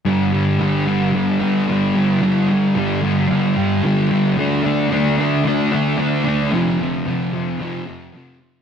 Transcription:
X:1
M:4/4
L:1/8
Q:1/4=111
K:Ddor
V:1 name="Distorted electric guitar" clef=bass
[G,,D,G,] [D,G,] [G,,D,G,] [D,G,] [G,,D,G,] [D,G,] [G,,D,G,] [D,G,] | [G,,D,G,] [D,G,] [G,,D,G,] [D,G,] [G,,D,G,] [D,G,] [G,,D,G,] [D,G,] | [D,A,D] [A,D] [D,A,D] [A,D] [D,A,D] [A,D] [D,A,D] [A,D] | [F,,C,F,] [C,F,] [F,,C,F,] [C,F,] [F,,C,F,] [C,F,] [F,,C,F,] [C,F,] |]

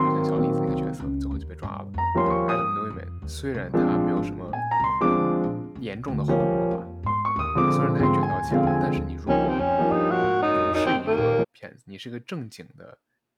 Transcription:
X:1
M:4/4
L:1/8
Q:"Swing" 1/4=189
K:Bbdor
V:1 name="Tenor saxophone"
z8 | z8 | z8 | z8 |
z8 | z8 | z8 | z2 D C D2 E _G- |
_G E2 E C B,3 |]
V:2 name="Grand piano"
c' z6 z | z4 b c' d' e'- | e' z6 z | z4 a b c' =d'- |
=d' z6 z | z4 c' d' e' =d'- | =d' z c' a2 f a z | z8 |
z8 |]
V:3 name="Grand piano" clef=bass
[E,_G,B,C]2 [E,G,B,C]3 z3 | z4 z [F,G,B,D]3 | z6 z [F,A,C=D]- | [F,A,C=D]2 z4 z [F,A,CD]- |
[F,A,C=D]2 z4 z [F,G,B,_D]- | [F,G,B,D]2 z4 z [=D,F,A,C]- | [=D,F,A,C]2 [D,F,A,C] z2 [D,F,A,C]3 | z2 [F,G,B,DE] z2 [F,G,B,DE]3 |
z6 z [F,G,B,DE] |]
V:4 name="Baritone saxophone" clef=bass
z8 | z8 | z8 | z8 |
z8 | z8 | z8 | z2 F,, E,, F,,2 G,, B,,- |
B,, _G,,2 G,, E,, E,,3 |]
V:5 name="Upright bass" clef=bass
A,,,2 B,,,2 C,,2 D,,2 | E,,2 G,,2 F,,2 E,,2 | G,,2 F,,2 E,,2 C,,2 | B,,, z A,,,2 B,,,2 C,,2 |
=D,, z B,,, z C,,2 D,,2 | (3E,, D,, B,,, F,,2 A,,2 E,,2 | B,,2 A,,2 (3F,, =D,, B,,, _F,,2 | E,,2 D,,2 F,,2 G,,2 |
A,,2 F,,2 _G,,2 B,,2 |]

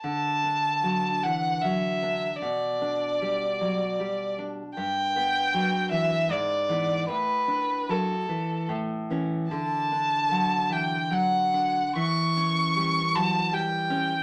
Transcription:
X:1
M:3/4
L:1/8
Q:1/4=76
K:D
V:1 name="Violin"
a3 f e2 | d4- d z | g3 e d2 | B2 A2 z2 |
a3 g f2 | c'3 a g2 |]
V:2 name="Nylon-string guitar" clef=bass
D, D F, E, F, D | B,, D G, F, G, D | G,, B, F, E, ^G,, [E,B,] | A,, D F, E, A,, [E,C] |
D, D F, E, F, D | E, C G, F, G, C |]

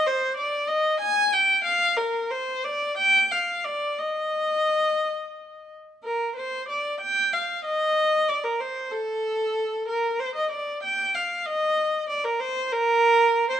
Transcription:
X:1
M:6/8
L:1/16
Q:3/8=63
K:Eb
V:1 name="Viola"
c2 d2 e2 a2 g2 f2 | B2 c2 d2 g2 f2 d2 | e8- e2 z2 | [K:Bb] B2 c2 d2 g2 f2 e2- |
e2 d B c2 A6 | B2 c e d2 g2 f2 e2- | e2 d B c2 B4- B c |]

